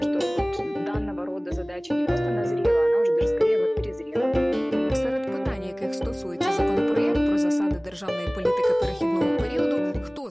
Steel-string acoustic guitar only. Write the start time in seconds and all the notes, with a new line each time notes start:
Already playing: D3 G3
0.02 D4
0.19 B3 F4
0.37 G2 G4
0.59 G4
0.75 D4
0.94 D3
1.51 D3 F4
1.90 D4
2.07 B2 F4
2.44 C3
2.65 D3 A#4
3.20 F#3 D4
3.41 A4
3.58 D4
3.77 A2
4.15 C4 F4
4.34 F#3 C4 F4
4.52 A3 D4
4.71 F#3 A3 D4
4.90 C3 C4
5.27 G3
5.46 E3 G3
5.82 C4
6.01 G2
6.40 D4 G4
6.58 E3 D4 G4
6.77 A#3 D4
6.95 E3 A#3 D4
7.14 G2 D4
7.71 D3
8.08 D5
8.27 D3
8.45 B4
8.63 A4
8.82 D3 G4
9.01 E4
9.20 B3 D4
9.38 D3 B3
9.58 D4
9.77 F#3
9.95 F#3 D4